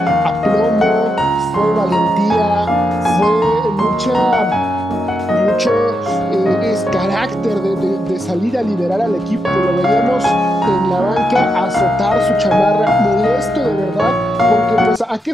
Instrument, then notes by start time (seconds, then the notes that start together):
grand piano
0.07 D#2 F5
0.43 F#3 G#3 C4 D#5
0.81 F#3 G#3 C4 F#5
1.18 C#2 A#5
1.54 F3 G#3 C#4 C6
1.92 F3 G#3 C#4 A#5
2.30 F2 G#5
2.67 F3 A#3 D4 F5
3.05 F3 A#3 D4 G#5
3.22 C6
3.42 D#2 A#5
3.79 F#3 A#3 D#4 C6
4.15 F#3 A#3 D#4 A#5
4.33 F#5
4.52 F#2 G#5
4.90 F#3 A#3 D#4
5.08 F#5
5.29 F#3 A#3 D#4 D#5
5.48 C5
5.67 G#2 C#5
6.06 F3 G#3 C#4 F5
6.46 G#2 F#3 G#3 C4 D#5
6.87 C#2 C#5
7.31 F3 G#3 C#4
7.76 F3 G#3 C#4
8.20 G#2
8.61 F3 G#3 C#4
9.03 F3 G#3 C#4
9.45 C#2 C#5
9.84 G#3 C#4 F5
10.24 F3 G#3 C#4 G#5
10.62 C#2 A#5
10.99 A#3 D#4
11.16 G#5
11.35 F#3 A#3 D#4 F#5
11.74 C2 F5
12.11 G#3 D#4 D#5
12.51 D#3 G#3 D#4 G#5
12.87 C2 F5
13.24 G#3 D#4 D#5
13.64 D#3 G#3 D#4
14.00 A#1 C#5
14.40 A#3 F#4 F5
14.78 F#3 A#3 F#4 F#5